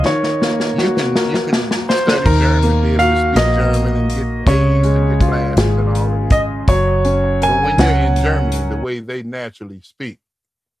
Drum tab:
CC |------------|x-----------|------------|------------|
HH |------------|--x-x-x-x-x-|x-x-x-x-x-x-|x-x-x-x-x-x-|
SD |oooooooooooo|------o-----|------o-----|------o-----|
BD |------------|o-----------|o---o-----o-|o-----------|